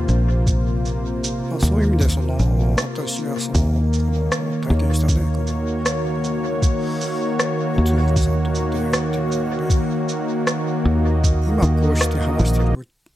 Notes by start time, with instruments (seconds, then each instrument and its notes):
Already playing: analog synth pad C3 A#3 F4 C5
0.09 fingered electric bass A#1, shaker
0.47 kick, shaker
0.86 shaker
1.24 shaker
1.63 fingered electric bass D#2, shaker
2.01 kick, shaker
2.39 fingered electric bass A#1, shaker
2.78 cross-stick, shaker
3.16 shaker
3.55 fingered electric bass D#2, analog synth pad D#3, kick, shaker
3.93 shaker
4.07 analog synth pad C#5
4.32 cross-stick, shaker
4.70 fingered electric bass D#2
5.08 kick, shaker
5.30 analog synth pad F#4
5.47 shaker
5.86 cross-stick, shaker
6.24 shaker
6.62 kick, shaker
7.01 shaker
7.39 cross-stick, shaker
7.78 fingered electric bass D#2
8.16 kick, shaker
8.55 shaker
8.93 cross-stick, shaker
9.32 shaker
9.70 kick, shaker
10.09 shaker
10.47 cross-stick, shaker
10.79 analog synth pad D#5
10.85 fingered electric bass D#2
11.24 kick, shaker
11.62 fingered electric bass D#2, shaker
12.01 cross-stick, shaker
12.39 fingered electric bass A#1, shaker